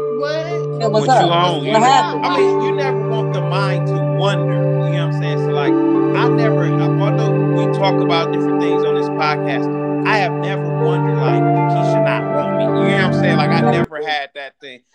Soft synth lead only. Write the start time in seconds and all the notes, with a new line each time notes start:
0.53 F4
1.46 G4
2.39 A4
2.86 A#4
3.34 C5
3.80 D5
4.29 C5
5.21 A4
6.15 D5
7.08 C5
8.01 A4
10.80 A#4
11.28 F5
11.74 E5
12.67 D5
13.62 A#4